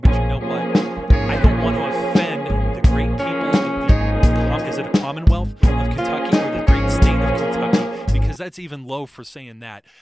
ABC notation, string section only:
X:1
M:4/4
L:1/8
Q:"Swing 16ths" 1/4=86
K:Bbm
V:1 name="String section"
[F,B,DA] [F,B,DA]2 [F,B,DA]4- [F,B,DA] | [F,B,DA] [F,B,DA]2 [F,B,DA]4 z | [F,B,DA] [F,B,DA]2 [F,B,DA]4- [F,B,DA] |]